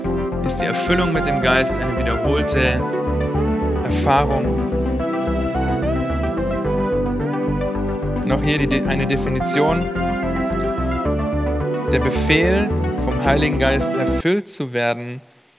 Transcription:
0.04 F1 F3 G3 C4 F4 G4
0.18 G3
0.32 F1 F3 G3 C4 F4 G4
0.46 C4
0.59 F3 G3 C4 F4 G4 F5
0.73 G4
0.87 F1 F3 G3 C4 F4 G4
1.01 F5
1.14 F1 F3 G3 C4 F4 G4 F5
1.28 G3
1.42 F1 F3 G3 C4 F4 G4 E5
1.56 C4
1.69 G1 F3 G3 C4 F4 G4
1.83 G4
1.97 C2 F3 G3 C4 F4 G4
2.11 F5
2.24 D2 D3 F#3 A3 B3 D4 F#4 A4 D5
2.38 A3
2.52 D2 D3 A3 D4 F#4 A4
2.66 B3
2.79 D3 A3 D4 F#4 A4 B4
2.93 F#4
3.07 D2 D3 A3 D4 F#4 A4
3.21 D5
3.34 D2 D3 A3 D4 F#4 A4
3.48 A3
3.62 D2 D3 A3 D4 F#4 A4
3.75 B3 G4
3.89 E2 D3 A3 D4 F#4 B4
4.03 F#4
4.17 B1 D3 A3 D4 F#4 A4
4.31 D5
4.44 C2 C3 E3 G3 C4 E4 G4
4.58 B3
4.72 C2 E3 G3 C4 E4 G4
4.86 C4
4.99 E3 G3 C4 E4 G4 E5
5.13 G4
5.27 C2 E3 G3 C4 E4 G4
5.41 E5
5.54 C2 E3 G3 C4 E4 A4 F#5
5.68 B3
5.82 C2 E3 G3 C4 E4 G4 E5
5.96 C4
6.10 D2 E3 G3 C4 E4 A4
6.23 G4
6.37 F#1 E3 G3 C4 E4 G4 C5
6.51 E5
6.65 G1 D3 G3 B3 D4 G4 B4
6.78 G3
6.92 G1 D3 G3 B3 D4 G4
7.06 B3
7.20 D3 G3 B3 D4 G4 B4
7.33 G4
7.47 G1 D3 G3 B3 D4 G4
7.61 D5
7.75 G1 D3 G3 B3 D4 G4
7.88 G3
8.02 G1 D3 G3 B3 D4 G4
8.16 B3
8.30 A1 D3 G3 B3 D4 G4
8.44 G4
8.57 F#1 D3 G3 B3 D4 G4
8.71 D5
8.85 F1 F3 G3 C4 F4 G4
8.99 G3
9.12 F1 F3 G3 C4 F4 G4
9.26 C4
9.40 F3 G3 C4 F4 G4 F5
9.54 G4
9.67 F1 F3 G3 C4 F4 G4
9.81 F5
9.95 F1 F3 G3 C4 F4 G4 F5
10.09 G3
10.22 F1 F3 G3 C4 F4 G4 E5
10.36 C4
10.50 G1 F3 G3 C4 F4 G4
10.64 G4
10.77 C2 F3 G3 C4 F4 G4
10.91 F5
11.05 D2 D3 F#3 A3 B3 D4 F#4 A4 D5
11.19 A3
11.33 D2 D3 A3 D4 F#4 A4
11.46 B3
11.60 D3 A3 D4 F#4 B4
11.74 F#4
11.87 D2 D3 A3 D4 F#4 A4
12.01 D5
12.15 D2 D3 A3 D4 F#4 A4
12.29 A3
12.43 D2 D3 A3 D4 F#4 A4
12.56 B3
12.70 E2 D3 A3 D4 F#4 A4
12.84 F#4
12.98 B1 D3 A3 D4 F#4 A4
13.11 D5
13.25 C2 C3 E3 G3 C4 E4 G4
13.39 B3
13.53 C2 E3 G3 C4 E4 G4
13.66 C4
13.80 E3 G3 C4 E4 G4 E5
13.94 G4
14.08 C2 E3 G3 C4 E4 G4

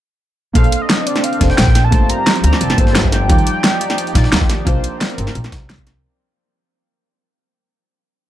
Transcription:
0.53 A#1 A#3 C4 D4 A4 C5 F5, kick, closed hi-hat
0.64 closed hi-hat
0.72 closed hi-hat
0.82 D#5
0.90 snare, closed hi-hat
1.07 D5, closed hi-hat
1.16 snare, closed hi-hat
1.24 F5, closed hi-hat
1.33 closed hi-hat
1.39 F1 A#3 D4 A4 C5, kick, snare, closed hi-hat
1.50 G5, snare
1.58 A#1, snare, closed hi-hat
1.67 kick, snare
1.75 snare, closed hi-hat
1.84 A5
1.90 G1 F3 G3 A3 A#3 C4 F4 G4 C5, kick, closed hi-hat
2.09 A#5, closed hi-hat
2.26 snare, closed hi-hat
2.36 closed hi-hat
2.44 D2 A#5, closed hi-hat
2.53 snare
2.61 F1 A5, closed hi-hat
2.70 snare, closed hi-hat
2.76 G1 A#3 F4 A4 C5, kick, closed hi-hat
2.87 snare
2.95 snare, closed hi-hat
3.04 kick
3.12 G5, snare, closed hi-hat
3.28 D#2 G3 D#4 F4 G4 D5, kick, closed hi-hat
3.38 closed hi-hat
3.47 closed hi-hat
3.64 snare, closed hi-hat
3.81 closed hi-hat
3.90 snare, closed hi-hat
3.98 closed hi-hat
4.07 closed hi-hat
4.14 A#1 G3 D#4 F4 D5, kick, snare, closed hi-hat
4.24 snare
4.32 D#2, snare, closed hi-hat
4.41 kick, snare
4.50 snare, closed hi-hat
4.65 C2 A#3 C4 D4 F4 A#4 C5, kick, closed hi-hat
4.84 closed hi-hat
5.01 snare, closed hi-hat
5.10 closed hi-hat
5.18 G1, closed hi-hat
5.27 snare
5.35 A#1, closed hi-hat
5.44 snare, closed hi-hat
5.52 C2, kick, snare, closed hi-hat
5.69 snare, closed hi-hat
5.78 kick, closed hi-hat
5.87 snare, closed hi-hat

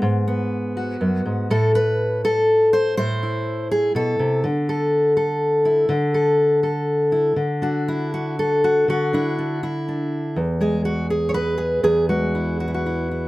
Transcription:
Already playing: B3
0.02 G#2
0.28 B3
0.77 F#4
1.01 F#2
1.26 G#2
1.50 A2 A4
1.75 B4
2.25 A4
2.73 C5
2.97 A2 C5
3.23 E4
3.71 G#4
3.95 B2 A4
4.19 C3
4.44 D3
4.69 A4
5.17 A4
5.65 E4
5.89 D3
6.14 A4
6.63 A4
7.12 E4
7.36 D3
7.62 D4 F#4
7.88 E4
8.14 F#4
8.39 A4
8.64 F#4
8.88 D3 F#4
9.13 D4 E4
9.39 D4
9.63 E4
9.88 D4
10.36 E2
10.61 G#3 G#4
10.85 F#4
11.10 G#4
11.29 C#5
11.34 B4
11.58 G#4
11.83 E2 G#4
12.09 G#3 F#4
12.35 E4
12.60 F#4
12.68 E4
12.74 F#4
12.86 E4
13.11 E4

